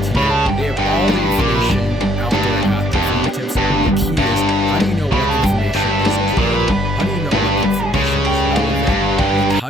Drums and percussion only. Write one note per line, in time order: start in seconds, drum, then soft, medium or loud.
0.15 kick medium
0.15 ride medium
0.46 kick medium
0.46 ride medium
0.77 ride medium
1.08 snare loud
1.08 ride medium
1.39 kick loud
1.39 snare soft
1.39 ride medium
1.70 kick medium
1.70 ride medium
2.01 ride medium
2.31 snare loud
2.31 ride medium
2.62 ride medium
2.93 kick loud
2.93 ride medium
3.24 ride medium
3.41 snare soft
3.55 kick medium
3.70 mid tom medium
3.86 kick medium
4.02 kick medium
4.17 kick medium
4.17 ride loud
4.49 ride medium
4.80 snare loud
4.80 ride medium
5.12 kick medium
5.12 ride medium
5.43 kick medium
5.43 ride medium
5.73 ride medium
6.05 snare loud
6.05 ride medium
6.37 kick loud
6.37 ride medium
6.68 kick medium
6.68 ride medium
7.00 ride medium
7.31 snare loud
7.31 ride medium
7.63 ride medium
7.94 kick loud
7.94 ride medium
8.25 ride medium
8.56 snare loud
8.56 ride medium
8.87 kick loud
8.87 ride medium
9.18 kick loud
9.18 ride medium
9.50 ride medium